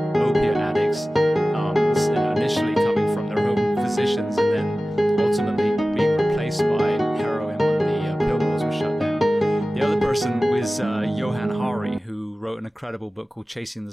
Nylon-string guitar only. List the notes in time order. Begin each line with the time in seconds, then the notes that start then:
0.15 G#4
0.35 G#4
0.55 F#4
0.75 G#4
1.15 A#4
1.35 G#4
1.76 G#4
1.96 G#4
2.16 F#4
2.36 G#4
2.56 D#4
2.76 A#4
2.97 G#4
3.37 G#4
3.57 G#4
3.77 F#4
3.97 G#4
4.38 A#4
4.58 G#4
4.98 G#4
5.18 G#4
5.38 F#4
5.58 G#4
5.78 D#4
5.99 A#4
6.19 G#4
6.59 G#4
6.79 G#4
6.99 F#4
7.19 G#4
7.60 A#4
7.80 G#4
8.20 G#4
8.40 G#4
8.60 F#4
8.80 G#4
9.01 D#4
9.21 A#4
9.41 G#4
9.81 G#4
10.01 G#4
10.21 F#4
10.42 G#4